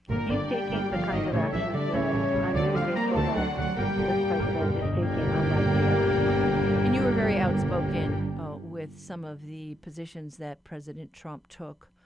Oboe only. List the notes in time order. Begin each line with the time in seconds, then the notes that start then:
0.10 A#4
0.31 D5
0.51 G5
0.92 F5
1.13 D#5
1.34 C#5
1.53 E5
1.74 D5
1.94 C#5
2.54 D5
2.76 F5
2.96 A#5
3.17 A5
3.37 F#5
3.58 F#5
3.79 G5
5.01 A#3